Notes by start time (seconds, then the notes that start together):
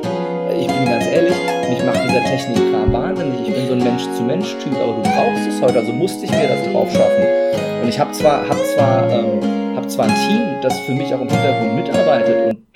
0.03 F3 B3 C#4 F4 G#4
0.67 B3 C#4 F4 G#4 F5
0.86 G#5
1.01 D#5
1.15 C#5
1.28 F3 B3 C#4 F4 G#4 F5
1.48 G#5
1.63 D#5
1.79 C#5
1.91 B3 C#4 F4 G#4 F5
2.09 G#5
2.21 C#4 F4 G#4
2.25 D#5
2.39 C#5
2.54 F#3 A#3 C#4 F#4 G#4
3.16 A#3 C#4 F#4 G#4
3.48 C#4 F#4 G#4
3.79 F#3 A#3 C#4 F#4 G#4
4.41 A#3 C#4 F#4 G#4
4.72 C#4 F#4 G#4
5.03 G#2 D#3 G#3 B3 D#4 G#4 G#5
5.35 G#3 B3 D#4 G#4
5.68 F#5
6.28 C#3 G#3 B3 F4 G#4
6.32 F5
6.61 B3 F4 G#4
6.92 G#3 B3 F4 G#4 C#5
7.22 B3 F4 G#4
7.53 G#2 D#3 G#3 B3 D#4 G#4
7.57 D#5
7.83 G#3 B3 D#4 G#4
8.20 B4
8.52 C#5
8.78 A#2 F3 G#3 C#4 F4 A#4
9.09 G#3 C#4 F4 A#4
9.34 B4
9.41 G#3 C#4 F4 A#4
10.02 C#3 G#3 C#4 F4 G#4
10.09 G#5
10.35 C#4 G#4
10.70 F#5
10.96 C#4 G#4
11.29 A#2 F3 A#3 C#4 F4 A#4
11.33 F5
11.61 A#3 C#4 F4 A#4
11.91 A#3 C#4 F4 A#4 C#5
12.24 A#3 C#4 F4 A#4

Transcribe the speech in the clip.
Mhm. Ich bin ganz ehrlich, mich macht dieser Technikkram wahnsinnig. Ich bin so ein Mensch-zu-Mensch-Typ, aber du brauchst es heute, also musste ich mir das drauf mhm. schaffen. Und ich habe zwar, hab zwar ähm, habe zwar ein Team, das für mich auch im Hintergrund mitarbeitet und